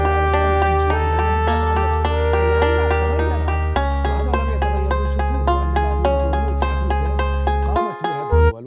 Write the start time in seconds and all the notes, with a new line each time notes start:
Already playing: D#2 A#3 D4 G4
0.05 G4
0.34 D4
0.62 G4
0.90 D#4 A4
1.19 G4
1.47 A#3
1.76 G4
2.05 D4 A#4
2.33 G4
2.62 D4
2.90 G4
3.19 D#4
3.48 G4
3.76 C#2 C#4
4.05 G#4
4.34 C5
4.62 G#4
4.91 C5
5.19 G#4
5.47 F4
5.76 G#4
6.05 C#4
6.33 G#4
6.62 C5
6.90 G#4
7.19 C5
7.47 G#4
7.76 F4
8.04 G#4
8.31 D#2 A#4